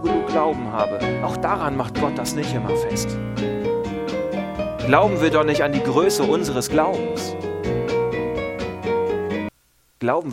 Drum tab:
HH |xxxxxxxx|xxxxxxxx|xxxxxxxx|xxxxxxxx|
SD |-r--r---|r-r---r-|-r--r---|r-r---r-|
BD |o--oo--o|o--oo--o|o--oo---|o--oo---|

HH |xxxxxxxx|
SD |-r--r---|
BD |o--oo---|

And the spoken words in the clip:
genug Glauben habe. Auch daran macht Gott das nicht immer fest. Glauben wir doch nicht an die Größe unseres Glaubens. Glauben